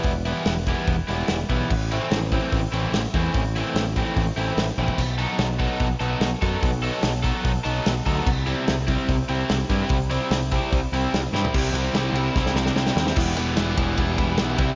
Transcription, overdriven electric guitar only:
X:1
M:4/4
L:1/8
Q:1/4=146
K:Em
V:1 name="Overdriven electric guitar"
[E,G,B,E] [E,G,B,E] z [E,G,B,E] z [E,G,B,E] z [E,G,B,E] | z [E,A,CE] z [E,A,CE] z [E,A,CE] z [E,A,CE] | z [E,A,CE] z [E,A,CE] z [E,A,CE] z [E,A,CE] | z [F,B,^DA] z [F,B,DA] z [F,B,DA] z [F,B,DA] |
z [F,B,^DA] z [F,B,DA] z [F,B,DA] z [F,B,DA] | z [C,G,CE] z [C,G,CE] z [C,G,CE] z [C,G,CE] | z [C,G,CE] z [C,G,CE] z [C,G,CE] z [C,G,CE] | [C,G,CE] [G,CE] [C,G,CE] [G,CE] [C,G,CE] [G,CE] [C,G,CE] [G,CE] |
[E,G,B,E] [E,G,B,E] [E,G,B,E] [E,G,B,E] [E,G,B,E] [E,G,B,E] [E,G,B,E] [C,G,CE] |]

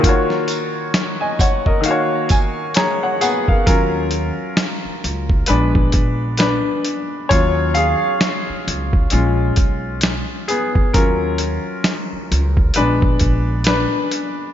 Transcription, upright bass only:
X:1
M:4/4
L:1/16
Q:"Swing 16ths" 1/4=66
K:Ebm
V:1 name="Upright bass" clef=bass
z16 | E,,3 z3 D,,2 B,,,2 B,,,3 z3 | E,,3 z3 D,,2 B,,,2 C,,3 z3 | E,,3 z3 D,,2 B,,,2 B,,,3 z3 |]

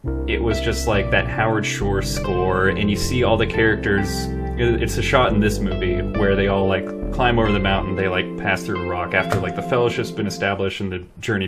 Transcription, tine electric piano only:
X:1
M:6/8
L:1/8
Q:3/8=46
K:F
V:1 name="Tine electric piano"
[C,CDEB]3 [C,CDEA]3 | [F,CEGA]3 [F,CEGA]3 | [G,DFA=B]3 [G,DFA_d=d]3 | [F,CEGA]3 [E,F,CGA]3 |]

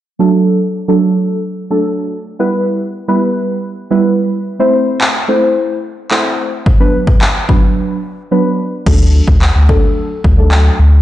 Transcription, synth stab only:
X:1
M:4/4
L:1/16
Q:1/4=109
K:Dmix
V:1 name="Synth stab"
z [F,A,DA]3 z2 [F,A,DA]4 z2 [F,A,DA]3 z | z [G,B,EB]3 z2 [G,B,EB]4 z2 [G,B,EB]3 z | z [A,CEc]3 z2 [A,CEc]4 z2 [A,CEc]3 z | z [F,B,DB]3 z2 [F,B,DB]4 z2 [F,B,DB]3 z |
[F,A,DA]4 z2 [F,A,DA]3 z2 [F,A,DA]3 z2 |]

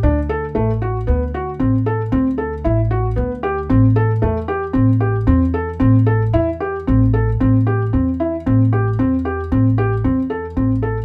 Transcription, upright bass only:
X:1
M:7/4
L:1/8
Q:1/4=114
K:Ador
V:1 name="Upright bass" clef=bass
D,,2 A,,,2 D,,2 A,,,2 D,,2 A,,,2 D,,2 | A,,,2 E,,2 A,,,2 E,,2 A,,,2 E,,2 A,,,2 | [K:Am] A,,,2 E,,2 A,,,2 E,,2 A,,,2 E,,2 A,,,2 |]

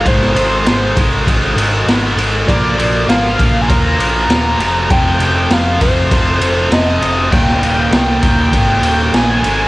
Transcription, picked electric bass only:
X:1
M:4/4
L:1/8
Q:1/4=99
K:Eb
V:1 name="Picked electric bass" clef=bass
A,,, A,,, A,,, A,,, A,,, A,,, A,,, A,,, | B,,, B,,, A,,, B,,, E,, B,,, E,,, F,,, | F,,, F,,, F,,, F,,, F,,, F,,, F,,, F,,, | E,,, E,,, C,, E,,, A,,, E,,, B,,, A,,, |]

